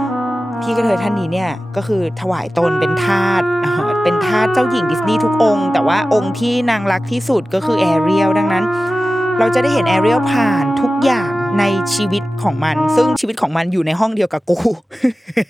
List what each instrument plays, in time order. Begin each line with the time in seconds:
Already playing: ambient pad A#2
0.08 duduk B3
0.44 duduk B3
0.52 duduk A#3
2.60 duduk F#4
3.00 duduk F4
3.81 duduk G#4
4.22 duduk F#4
4.29 duduk F4
4.37 duduk F#4
4.64 duduk F4
5.05 duduk D#4
5.48 duduk C#4
5.97 duduk D#4
6.05 duduk C#4
6.14 duduk B3
6.24 duduk C#4
7.60 ambient pad A#2, duduk D#4
8.48 duduk F4
8.91 duduk F#4
9.35 duduk F4
9.78 duduk D#4
10.19 duduk C#4
11.03 duduk F4
12.72 duduk D#4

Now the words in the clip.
พี่กระเทยท่านนี้เนี่ย ก็คือถวายตนเป็นทาสเอ่อเป็นทาสเจ้าหญิงดิสนีย์ทุกองค์แต่ว่าองค์ที่นางรักที่สุดก็คือแอเรียลดังนั้นเราจะได้เห็นแอเรียลผ่านทุกอย่างในชีวิตของมัน ซึ่งชีวิตของมันอยู่ในห้องเดียวกับกู